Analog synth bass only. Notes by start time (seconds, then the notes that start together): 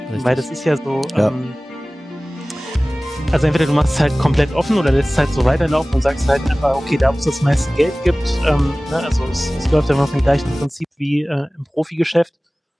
2.75 C2
3.16 C2
3.28 C2
3.42 C2
3.81 C2
4.88 G1
5.02 G1
5.40 C2
5.55 C2
6.20 C2
7.00 A#1
7.41 A#1
7.53 A#1
7.68 A#1
8.06 A#1
9.12 F1
9.27 F1
9.65 A#1
9.80 A#1
10.45 A#1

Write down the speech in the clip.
Richtig. Weil das ist ja so, Ja. ähm, also entweder du machst es halt komplett offen oder lässt es halt so weiterlaufen und sagst halt einfach, okay, da wo es das meiste Geld gibt, ähm, ne, also es, es läuft einfach nach dem gleichen Prinzip wie äh, im Profigeschäft.